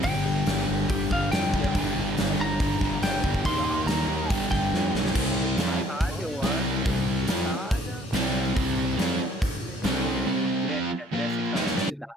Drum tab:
CC |----------------|----------------|----------------|x---------------|
HH |o---o---o---o---|o---o---o---o---|o---o---o-------|----o---o---o---|
SD |----o-------o---|----o-----o-o---|----o-----o-o-oo|----o-------o---|
BD |o-------o-o---oo|o-------o-o---oo|o-------o-o-----|o-------o-------|

CC |----------------|----------------|----------------|
HH |o---o---o---o---|o---o---o---o---|----------------|
SD |----o-------o---|----o-------o---|------------ooo-|
BD |o-------o-------|o-------o-------|----------------|